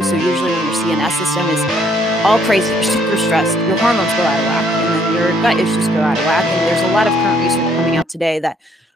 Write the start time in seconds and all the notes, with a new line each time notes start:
Already playing: G2 C5
0.19 C3
0.48 A2
1.09 D3
1.40 C5
1.68 A2 E3 A3 E5
2.29 D5
2.88 C5
3.49 D5
3.77 A2 E3 A3 E5
4.06 A2 E3 A3
6.15 A2 E3 A3
6.20 E5
6.44 E2 B2 E3
7.07 G#5
7.66 E5